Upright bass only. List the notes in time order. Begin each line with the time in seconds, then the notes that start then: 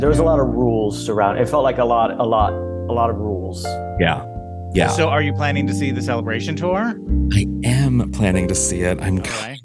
0.06 A#1
2.02 muted upright bass stroke
2.40 F2
3.96 A2
4.36 F2
4.75 G2
6.72 muted upright bass stroke
7.09 C2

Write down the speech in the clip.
There was a lot of rules surround. It felt like a lot, a lot, a lot of rules. Yeah. Yeah. So, are you planning to see the celebration tour? I am planning to see it. I'm oh, All kind right.